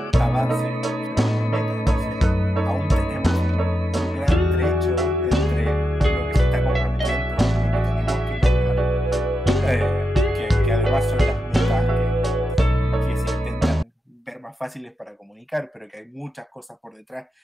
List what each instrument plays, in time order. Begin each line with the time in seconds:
Already playing: fingered electric bass C#3, tonewheel organ G#3 F#4 D5
0.13 fingered electric bass B2, tonewheel organ A3 C#4 D#4 B4, upright piano D#4 A4 C#5, kick, closed hi-hat
0.49 upright piano D#4 A4 D#5
0.83 upright piano D#4 A4 C#5, closed hi-hat
1.17 fingered electric bass A2, upright piano D#4 A4 C#5, snare, closed hi-hat
1.52 upright piano D#4 A4 C#5
1.87 upright piano D#4 A4 C#5, kick, closed hi-hat
2.21 fingered electric bass F#2, upright piano D#4 A4 B4, kick, closed hi-hat
2.56 upright piano D#4 A4 C#5
2.90 upright piano D#4 A4 C#5, kick, closed hi-hat
3.24 fingered electric bass F2, upright piano D#4 A4 B4, snare, closed hi-hat
3.58 upright piano D#4 A4 C#5
3.94 upright piano D#4 A4 C#5, snare, closed hi-hat
4.27 fingered electric bass E2, tonewheel organ G3 D#4 A4 F5, upright piano F#4 G#4 D5, kick, closed hi-hat
4.32 electric slide guitar F#4
4.61 tonewheel organ F#3 D4 E4 G#4, upright piano F#4 G#4 D5
4.97 upright piano F#4 G#4 E5, closed hi-hat
5.31 fingered electric bass D2, upright piano F#4 G#4 D5, electric slide guitar G#4, snare, closed hi-hat
5.66 upright piano F#4 G#4 D5
6.00 upright piano F#4 G#4 D5, kick, closed hi-hat
6.05 electric slide guitar G#4
6.34 fingered electric bass B1, upright piano F#4 G#4 D5, kick, closed hi-hat
6.39 electric slide guitar B4
6.69 upright piano F#4 G#4 C#5
6.75 electric slide guitar E5
7.00 upright piano F#4 G#4 C#5, electric slide guitar D#5
7.05 electric slide guitar E5, closed hi-hat
7.37 fingered electric bass A1, upright piano F#4 G#4 D5, snare, closed hi-hat
7.73 upright piano F#4 G#4 D5
8.07 upright piano F#4 G#4 E5, closed hi-hat
8.42 fingered electric bass B1, tonewheel organ D4 E4 F#4 G#4, upright piano F#4 G#4 D5, electric slide guitar B4, kick, closed hi-hat
8.77 upright piano F#4 G#4 D5
9.12 upright piano F#4 G#4 D5, closed hi-hat
9.46 fingered electric bass F#1, upright piano F#4 G#4 D5, electric slide guitar G#4, snare, closed hi-hat
9.81 upright piano F#4 G#4 D5
10.15 upright piano F#4 G#4 D5, electric slide guitar G#4, kick, closed hi-hat
10.50 fingered electric bass G#1, upright piano F#4 G#4 B4, kick, closed hi-hat
10.65 electric slide guitar F#4
10.84 upright piano F#4 G#4 D5, electric slide guitar B4
11.18 upright piano F#4 G#4 D5, electric slide guitar G#4, kick, snare, closed hi-hat
11.53 fingered electric bass A1, upright piano F#4 G#4 C#5, electric slide guitar B4, snare, closed hi-hat
11.88 upright piano F#4 G#4 E5
12.23 upright piano F#4 G#4 C#5, closed hi-hat
12.58 fingered electric bass B1, tonewheel organ A3 C#4 D#4 B4, upright piano D#4 A4 C#5, electric slide guitar A4, kick, closed hi-hat
12.92 upright piano D#4 A4 C#5
13.27 upright piano D#4 A4 C#5, closed hi-hat
13.61 fingered electric bass D#2, upright piano D#4 A4 C#5, snare, closed hi-hat